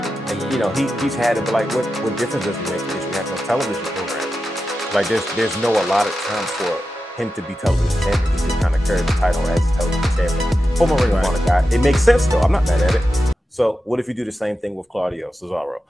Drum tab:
CC |--------------------------------|--------------------------------|--------------------------------|--------------------------------|
HH |x-x-o-x-x-x-o-x-x-x-o-x-x-x-o-x-|x-x-o-x-x-x-o-x-x-x-o-x-x-x-o-x-|x-x-o-x-x-x-o-x-x-x-o-x-x-x-o-x-|x-x-o-x-x-x-o-x-----------------|
SH |x---x-x-x---x-x-x---x-x-x---x-x-|x---x-x-x---x-x-x---x-x-x---x-x-|x---x-x-x---x-x-x---x-x-x---x-x-|x---x-x-x---x-x-----------------|
CP |x---x---x---x---x---x---x---x---|x---x---x---x---x---x---x---x---|x-x-x-x-x-x-x-x-x-x-x-x-x-x-x-x-|xxxxxxxxxxxxxxxx----------------|
BD |--------------------------------|--------------------------------|--------------------------------|--------------------------------|

CC |x-------------------------------|--------------------------------|--------------------------------|
HH |x-x-o-x-x-x-o-x-x-x-o-x-x-x-o-x-|x-x-o-x-x-x-o-x-x-x-o-x-x-x-o-x-|x-x-o-x-x-x-o-x-x-x-o-x-x-x-o-x-|
SH |x---x-x-x---x-x-x---x-x-x---x-x-|x---x-x-x---x-x-x---x-x-x---x-x-|x---x-x-x---x-x-x---x-x-x---x-x-|
CP |--------x-------------x-x-------|--------x-------------x-x-------|--------x-------------x-x-------|
BD |o-------o-------o-------o-------|o-------o-------o-------o-------|o-------o-------o-------o-------|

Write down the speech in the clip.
and you know he mm-hmm. he's had it. But like, what what difference does he make? Because you have no television program. Like there's there's no allotted time for him to be television champion. He just kind of carried the title as a television champion. Former Ring Right. of Honor guy. It makes sense though. I'm not mad at it. So what if you do the same thing with Claudio Cesaro?